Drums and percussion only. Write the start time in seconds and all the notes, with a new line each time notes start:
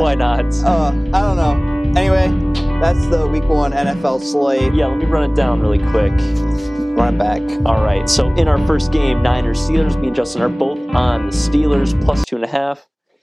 0.27 closed hi-hat
0.66 snare, closed hi-hat
0.89 closed hi-hat
1.06 closed hi-hat
1.28 kick
1.45 kick, closed hi-hat
1.68 closed hi-hat
1.84 kick, closed hi-hat
2.07 kick
2.24 snare, closed hi-hat
2.63 closed hi-hat
2.86 kick
3.03 closed hi-hat
3.25 closed hi-hat
3.42 closed hi-hat
3.65 closed hi-hat
3.82 snare, closed hi-hat
4.21 closed hi-hat
4.61 kick, closed hi-hat
4.83 closed hi-hat
5.00 snare, closed hi-hat
5.40 snare, closed hi-hat
5.62 kick
5.79 closed hi-hat
6.02 kick
6.19 closed hi-hat
6.58 closed hi-hat
6.98 snare, closed hi-hat
7.21 closed hi-hat
7.38 closed hi-hat
7.60 kick
7.77 kick, closed hi-hat
8.00 closed hi-hat
8.16 kick, closed hi-hat
8.39 kick
8.56 snare, closed hi-hat
8.96 closed hi-hat
9.18 kick
9.35 closed hi-hat
9.58 closed hi-hat
9.74 snare, closed hi-hat
10.14 closed hi-hat
10.36 snare, closed hi-hat
10.76 closed hi-hat
10.93 kick, closed hi-hat
11.16 closed hi-hat
11.33 snare, closed hi-hat
11.72 snare, closed hi-hat
11.94 kick
12.11 snare, closed hi-hat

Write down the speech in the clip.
Why not? Uh, I don't know. Anyway, that's the week one NFL slate. Yeah, let me run it down really quick. Run it back. All right. So in our first game, Niners Steelers, me and Justin are both on the Steelers plus two and a half.